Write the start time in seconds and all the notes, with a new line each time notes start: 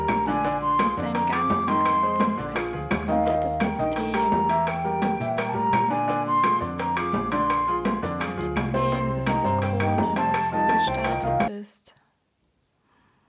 Already playing: G3 G4 A#4 A#5
0.08 A#1, high bongo, low bongo, high conga, high timbale, low timbale, claves, maracas
0.26 D3 D4 D5 G#5, high bongo, high conga, maracas
0.44 D3 D4 D5, high bongo, high conga, maracas
0.61 C6, high conga, maracas
0.79 F3 F4 G#4, high bongo, high conga, high timbale, low timbale, claves, maracas
0.97 F2 D3 D4 D5, high bongo, high conga, maracas
1.15 A#5, high bongo, high conga, high timbale, maracas
1.32 F3 F4 G#4 D6, high bongo, high conga, high timbale, claves, maracas
1.50 F2, high bongo, low bongo, high conga, low timbale, maracas
1.68 D#3 D#4 D#5 C6, high bongo, high conga, high timbale, maracas
1.85 high bongo, high conga, high timbale, claves, maracas
2.02 G#3 G#4 C5, high conga, maracas
2.20 high bongo, high conga, high timbale, low timbale, maracas
2.37 A#1 D3 D4 D5, high bongo, high conga, maracas
2.55 F3 F4 G#4, high bongo, high conga, high timbale, claves, maracas
2.72 D2 F3 F4 G#4, high bongo, high conga, maracas
2.90 D#2, high bongo, low bongo, high conga, high timbale, low timbale, claves, maracas
3.08 D#3 D#4 D#5 F5, high bongo, high conga, maracas
3.25 D#3 D#4 D#5, high bongo, high conga, maracas
3.43 high conga, maracas
3.60 G3 G4 A#4 G5, high bongo, high conga, high timbale, low timbale, claves, maracas
3.78 A#1 D#3 D#4 D#5, high bongo, high conga, maracas
3.96 G5, high bongo, high conga, high timbale, maracas
4.14 G3 G4 A#4 A#5, high bongo, high conga, high timbale, claves, maracas
4.31 E2, high bongo, low bongo, high conga, low timbale, maracas
4.49 E3 E4 E5, high bongo, high timbale, maracas
4.67 G5, high bongo, high conga, high timbale, claves, maracas
4.84 G3 G4 A#4, high conga, maracas
5.02 high bongo, high conga, high timbale, low timbale, maracas
5.20 A#2 E3 E4 E5, high bongo, high conga, maracas
5.37 G3 G4 A#4 G5, high bongo, high conga, high timbale, claves, maracas
5.49 A5
5.54 A2 G3 G4 A#4 A#5, high bongo, high conga, maracas
5.72 A#2, high bongo, low bongo, high conga, high timbale, low timbale, claves, maracas
5.90 D3 D4 D5 G#5, high bongo, maracas
6.07 D3 D4 D5, high bongo, high conga, maracas
6.26 C6, high conga, maracas
6.43 F3 F4 G#4, high bongo, high conga, high timbale, low timbale, claves, maracas
6.60 F2 D3 D4 D5, high bongo, high conga, maracas
6.78 A#5, high bongo, high conga, high timbale, maracas
6.96 F3 F4 G#4 D6, high bongo, high conga, high timbale, claves, maracas
7.13 A#1, high bongo, low bongo, high conga, low timbale, maracas
7.31 D3 D4 D5 C6, high bongo, high conga, high timbale, maracas
7.49 high bongo, high conga, high timbale, claves, maracas
7.67 F3 F4 G#4, high conga, maracas
7.85 high bongo, high conga, high timbale, low timbale, maracas
8.02 F2 D3 D4 D5, high bongo, high conga, maracas
8.19 F3 F4 G#4, high conga, high timbale, claves, maracas
8.37 D2 F3 F4 G#4, high conga, maracas
8.56 C2, high conga, high timbale, low timbale, claves, maracas
8.74 C3 C4 C5 C6, low bongo, maracas
8.92 C3 C4 C5, high bongo, high conga, maracas
9.09 high conga, maracas
9.27 D#3 D#4 G4 A#5, high bongo, high conga, high timbale, low timbale, claves, maracas
9.44 G2 C3 C4 C5, high bongo, high conga, maracas
9.62 G5, high bongo, high conga, high timbale, maracas
9.80 D#3 D#4 G4 G5, high bongo, high conga, high timbale, claves, maracas
9.98 F2 A#5, high bongo, low bongo, high conga, low timbale, maracas
10.16 C3 C4 C5 A5, high bongo, high conga, high timbale, maracas
10.34 high bongo, high conga, high timbale, claves, maracas
10.51 D#3 D#4 F4 A5, high conga, maracas
10.69 high bongo, high conga, high timbale, low timbale, maracas
10.86 C2 C3 C4 C5 G5, high bongo, high conga, maracas
11.04 D#3 D#4 F4, high bongo, high conga, high timbale, claves, maracas
11.22 C2 D#3 D#4 F4 F5, high bongo, high conga, maracas
11.40 A#1, high bongo, low bongo, high conga, high timbale, low timbale, claves, maracas